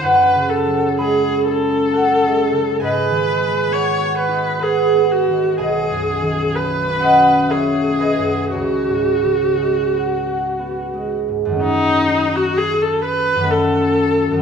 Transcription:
<<
  \new Staff \with { instrumentName = "Viola" } { \time 3/4 \key fis \minor \tempo 4 = 63 b'8 a'8 gis'8 a'4. | b'4 cis''8 b'8 gis'8 fis'8 | gis'4 b'4 gis'4 | fis'2~ fis'8 r8 |
dis'8. fis'16 gis'16 a'16 b'8 a'4 | }
  \new Staff \with { instrumentName = "Harp" } { \time 3/4 \key fis \minor << { fis''4 b''4 a''4 | gis''2 b'4 | gis''4. fis''8 e''8 dis''8 | cis''2.~ |
cis''2. | } \\ { cis''4 gis''4 fis''4 | dis''2 gis'4 | dis''4. dis''8 cis''8 b'8 | gis'2. |
<fis, dis a cis' fis'>2 <fis, dis a cis' fis'>4 | } >> }
  \new Staff \with { instrumentName = "Harp" } { \clef bass \time 3/4 \key fis \minor \tuplet 3/2 { <fis, fis a'>8 cis8 fis8 gis8 cis'8 a'8 cis'8 gis8 cis8 } | \tuplet 3/2 { gis,8 dis8 gis8 b8 fis'8 dis'8 fis'8 b8 dis8 } | \tuplet 3/2 { b,,8 fis,8 dis8 a8 cis'8 fis'8 cis'8 a8 fis,8 } | \tuplet 3/2 { cis,8 gis,8 cis8 gis8 b8 fis'8 b8 gis8 gis,8 } |
r2. | }
>>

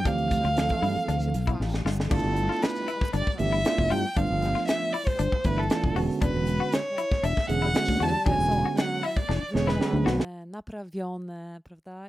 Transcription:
<<
  \new Staff \with { instrumentName = "Violin" } { \time 4/4 \key e \phrygian \tempo 4 = 117 f''2. r4 | a'4 b'4 d''8 e''4 g''8 | f''4 e''8 d''16 c''8. b'16 a'8. r8 | b'4 cis''4 e''8 fis''4 a''8 |
gis''4 fis''8 e''16 d''8. cis''16 b'8. r8 | }
  \new Staff \with { instrumentName = "Clean electric guitar" } { \time 4/4 \key e \phrygian d'8 r16 f'8 r16 e'8 d'8 r16 e'8 r16 f'8 | d'8 r16 f'8 r16 e'8 d'8 r16 e'8 r16 f'8 | d'8 r16 f'8 r16 e'8 d'8 r16 e'8 r16 fis'8 | d'8 r16 fis'8 r16 e'8 d'8 r16 e'8 r16 fis'8 |
d'8 r16 fis'8 r16 e'8 d'8 r16 e'8 r16 fis'8 | }
  \new Staff \with { instrumentName = "Tine electric piano" } { \time 4/4 \key e \phrygian <e f a c' g'>8. r16 <e f a c' a'>4. r4. | <a b d' e' f'>4. r4 <e a b d' g'>8 <a b d' e' f'>8. r16 | <f a b d' f'>4. r4 <e a b d' e'>8 <e a b d' f'>8 <d gis b cis' fis'>8~ | <d gis b cis' fis'>4 r4. <d gis b cis' gis'>8 <d gis b cis' fis'>8. r16 |
<d gis b cis' fis'>4. r4 <d gis b cis' gis'>8 <d gis b cis' gis'>8 <dis a b c' fis'>8 | }
  \new Staff \with { instrumentName = "Fretless electric bass" } { \clef bass \time 4/4 \key e \phrygian d,8. d,8 r16 g,16 r16 d,8 b,,8 a,,8 g,,8 | g,,16 g,,8 r4 r16 g,,16 r16 g,,8 r16 f,,16 g,16 r16 | g,,16 g,,8 r4 r16 g,,16 r16 g,,8 r16 f,,16 e,,16 r16 | e,,16 e,,8 r4 r16 e,,16 r16 e,,8 r16 d,16 e,16 r16 |
e,,16 e,,8 r4 r16 e,,16 r16 e,,8 r16 d,16 b,,16 r16 | }
  \new DrumStaff \with { instrumentName = "Drums" } \drummode { \time 4/4 <hh bd>16 hh16 <hh bd>16 hh16 <hh sn>16 <hh bd>16 hho16 hh16 hh16 hh16 hh16 <hh bd>16 sn16 sn16 sn16 sn16 | <cymc bd>8 hh16 sn16 <hh sn>16 sn16 hh16 <bd sn>16 hh16 bd16 hh8 <hh sn>16 bd16 hho8 | <hh bd>8 <hh sn>16 sn16 <hh sn>8 hho16 bd16 hh16 bd16 <hh bd>8 <hh sn>16 bd16 hho8 | <hh bd>8 hh8 <hh sn>8 hh16 <bd sn>16 hh16 <bd sn>16 hh16 sn16 <hh sn>16 bd16 hho8 |
<hh bd>8 hh8 <hh sn>8 hho16 bd16 sn8 sn16 sn16 sn8 sn16 sn16 | }
>>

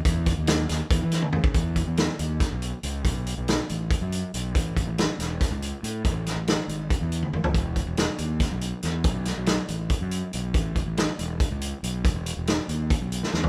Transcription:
<<
  \new Staff \with { instrumentName = "Fingered electric bass" } { \clef bass \time 7/8 \key e \major \tempo 4 = 140 e,8. dis,8. dis,16 r16 e,16 e8 r16 cis8 | e,8. e,8 r16 dis,8 r16 b,,8 r16 cis,8 | b,,8. b,,8 r16 a,,8 r16 fis,8 r16 b,,8 | a,,8. a,,8 r16 e,,8 r16 cis,8 r16 a,8 |
a,,8. a,,8 r16 gis,,8 r16 e,8 r16 fis,,8 | e,,8. e,,8 r16 dis,8 r16 b,,8 r16 e,8 | b,,8. b,,8 r16 a,,8 r16 fis,8 r16 b,,8 | a,,8. a,,8 r16 e,,8 r16 cis,8 r16 b,,8 |
e,,8. e,,8 r16 dis,8 r16 b,,8 r16 e,16 r16 | }
  \new DrumStaff \with { instrumentName = "Drums" } \drummode { \time 7/8 <hh bd>8 <hh bd>8 <hh sn>8 <hh sn>8 <hh bd>8 <hh sn>16 tommh16 toml16 bd16 | <hh bd>8 <hh bd>8 <hh sn>8 hh8 <hh bd sn>8 hh8 hh8 | <hh bd>8 hh8 <hh sn>8 hh8 <hh bd>8 hh8 hh8 | <hh bd>8 <hh bd>8 <hh sn>8 <hh sn>8 <hh bd sn>8 hh8 hh8 |
<hh bd>8 <hh sn>8 <hh sn>8 hh8 <hh bd>8 hh16 tommh16 toml16 tomfh16 | <hh bd>8 <hh bd>8 <hh sn>8 hh8 <hh bd sn>8 hh8 <hh sn>8 | <hh bd>8 <hh sn>8 <hh sn>8 hh8 <hh bd>8 hh8 hh8 | <hh bd>8 <hh bd>8 <hh sn>8 hh8 <hh bd>8 hh8 hh8 |
<hh bd>8 hh8 <hh sn>8 hh8 <hh bd>8 hh16 sn16 sn16 tomfh16 | }
>>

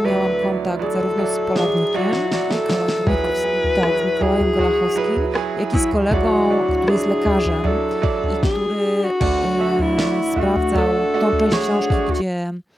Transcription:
<<
  \new Staff \with { instrumentName = "Alto saxophone" } { \time 4/4 \key d \lydian \tempo 4 = 79 b'8. r16 a'4 gis'8 fis'8 fis'16 a'8. | b'4. gis'4.~ gis'16 r16 e'8 | fis'4 gis'4 a'4 gis'8. fis'16~ | fis'8. e'8. fis'8 a'4 gis'8. fis'16 | }
  \new Staff \with { instrumentName = "Glass harmonica" } { \time 4/4 \key d \lydian r1 | <e' fis' gis'>1 | <d' e' fis'>2. r4 | <a d' fis''>1 | }
  \new Staff \with { instrumentName = "Grand piano" } { \time 4/4 \key d \lydian <fis e' d''>8 <fis e' d''>8 <fis e' d''>8 <fis e' d''>8 <fis e' d''>8 <fis e' d''>8 <fis e' d''>8 <fis e' d''>8 | <fis e' gis'>8 <fis e' gis'>8 <fis e' gis'>8 <fis e' gis'>8 <fis e' fis'>8 <fis e' b'>8 <fis e' gis'>8 <fis e' gis'>8 | <fis e' d''>8 <fis e' d''>8 <fis e' d''>8 <fis e' d''>8 <fis e' d''>8 <fis e' d''>8 r4 | <a fis' d''>8 <a fis' e''>8 <a fis' d''>8 <a fis' e''>8 <a fis' d''>8 <a fis' d''>8 <a fis' cis''>8 <a fis' d''>8 | }
  \new Staff \with { instrumentName = "Grand piano" } { \clef bass \time 4/4 \key d \lydian <d, d>1 | e,1 | <d, d>2. r4 | <d, d>1 | }
  \new DrumStaff \with { instrumentName = "Drums" } \drummode { \time 4/4 r4 r4 sn8. sn16 sn16 sn16 sn16 sn16 | <bd tomfh>8. tomfh16 ss8 tomfh16 tomfh16 tomfh8. tomfh16 ss8 bd16 tomfh16 | <bd tomfh>8. tomfh16 ss8 tomfh16 tomfh16 tomfh8 bd16 tomfh16 <bd sn>4 | <cymc bd tomfh>8. tomfh16 sn8 tomfh16 tomfh16 tomfh8. tomfh16 sn8 bd16 tomfh16 | }
>>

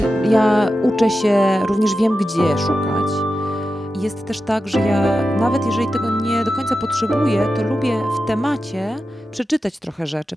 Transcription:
<<
  \new Staff \with { instrumentName = "Soft synth lead" } { \time 4/4 \key f \lydian \tempo 4 = 102 r4. a''8 c'''4 c'''8 d'''8~ | d'''2.~ d'''8 r8 | r4 c'''4 e'''8 e'''4. | d'''8 d'''8 c'''2 r4 | }
  \new Staff \with { instrumentName = "Grand piano" } { \time 4/4 \key f \lydian <a c' f' a' c''>8 <a c' f' a' c''>4. r2 | <b d' g' a' b'>8 <b d' g' a' d''>4. r2 | <c' e' g' c'' e''>8 <c' e' g' c'' d''>4. r2 | <d' f' a' c'' d''>8 <d' f' a' c'' d''>4. r2 | }
  \new Staff \with { instrumentName = "Grand piano" } { \clef bass \time 4/4 \key f \lydian c4. r2 r8 | <g, d>4. r2 r8 | g,4. r2 r8 | a,4. r2 r8 | }
>>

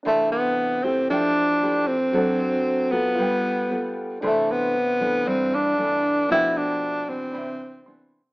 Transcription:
<<
  \new Staff \with { instrumentName = "Grand piano" } { \time 4/4 \key c \major \tempo 4 = 115 << { r1 | r1 | r1 | r2. c'''4 | } \\ { <d' a' e'' c'''>2 <a' e'' g''>2 | <fis d' a' c'' fis''>2 <f' a' b' g''>2 | <d' a' e'' c'''>1 | <b f' a' b' g''>2 <c' d' e'' b''>2 | } >> }
  \new Staff \with { instrumentName = "Tenor saxophone" } { \time 4/4 \key c \major a8 b4 c'8 d'4. c'8~ | c'4. b2 r8 | a8 b4. c'8 d'4. | e'8 d'4 c'2 r8 | }
  \new Staff \with { instrumentName = "Nylon-string guitar" } { \time 4/4 \key c \major << { <e a d'>4. <a e' g'>4. <a e' g'>8 r8 | <c' d' a'>4. <b f' a'>4. <b f' a'>4 | <e a d'>4 r8 <e a d'>4. <e a d'>4 | <f a d'>4. <e d'>4. <e b d'>8 r8 | } \\ { c2 f2 | fis2 g2 | c2 g,2 | b,2 c2 | } >> }
>>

